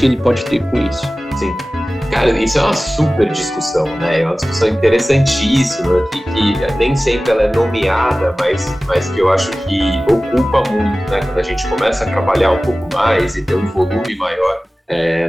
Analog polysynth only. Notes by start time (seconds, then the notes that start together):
Already playing: B3 G#4 A4 E5
0.32 B3 G#4 A4 E5
0.74 C#4 G#4 B4 E5
1.17 C#4 G#4 B4 E5
1.73 C#4 G#4 B4 E5
1.87 B3 G#4 A4 E5
2.58 B3 G#4 A4 C#5
3.00 B3 G#4 A4 C#5
3.29 D4 F#4 B4 E5
3.43 D4 F#4 B4 D5
3.85 D4 G#4 B4 E5
3.99 D4 G#4 B4 E5
4.42 B3 F#4 G#4 A4 E5
4.84 B3 F#4 G#4 A4 B4
5.27 C#4 E4 G#4 B4 E5
5.70 C#4 E4 G#4 B4 E5
6.26 C#4 E4 G#4 B4 E5
6.40 B3 F#4 G#4 A4 E5
7.11 B3 F#4 G#4 A4 C#5
7.54 B3 F#4 G#4 A4 B4
7.82 D4 F#4 A4 B4 E5
7.96 D4 F#4 A4 B4 E5
8.52 D4 F#4 A4 B4 E5
8.95 B3 F#4 G#4 A4 E5
9.37 B3 F#4 G#4 A4 E5
9.80 C#4 E4 G#4 B4 E5
10.22 C#4 E4 G#4 B4 E5
10.79 C#4 E4 G#4 B4 E5
10.93 B3 F#4 G#4 A4 E5
11.64 B3 F#4 G#4 A4 E5
12.06 B3 F#4 G#4 A4 E5
12.35 D4 F#4 A4 B4 E5
12.48 D4 F#4 A4 B4 E5
13.05 D4 F#4 A4 B4 E5
13.48 B3 F#4 G#4 A4 E5
13.90 B3 F#4 G#4 A4 E5